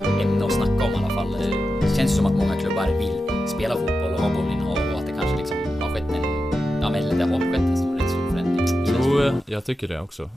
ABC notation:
X:1
M:4/4
L:1/16
Q:"Swing 16ths" 1/4=102
K:Gm
V:1 name="Clean electric guitar"
d z2 c z B z d z2 c2 z4 | z2 B z3 d2 z2 e3 z3 | d z2 c z A z d z2 c2 z4 | z2 A z3 c2 z2 d3 z3 |]
V:2 name="Steel-string acoustic guitar"
[G,,D,G,B,GB]3 [G,B,GB]3 [G,B,GB]3 [G,B,GB]3 [G,,D,G,B,GB]4 | [E,G,B,GB]3 [B,GB]3 [G,B,GB]3 [B,GB]3 [E,G,B,GB]4 | [D,A,D^FA]3 [DFA]3 [A,DFA]3 [DFA]3 [D,A,DFA]4 | [F,A,CFG]3 [CFG]3 [A,CFG]3 [CFG]3 [F,A,CFG]4 |]
V:3 name="Upright bass" clef=bass
G,,,3 F,,, G,,,2 G,,,6 D,,2 D,,2 | E,,2 z E,,2 z E,,2 E,2 E,,4 C,,2 | D,,3 C,, D,,2 D,,6 A,,2 A,,2 | F,,2 z F,,2 z F,,2 F,2 F,,4 B,,,2 |]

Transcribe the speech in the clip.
ämne att snacka om i alla fall. Det känns ju som att många klubbar vill spela fotboll och ha bollinnehav och att det kanske liksom har skett en... Ja men det har väl skett en stor, rätt stor förändring inom Jo, fotboll. jag tycker det också.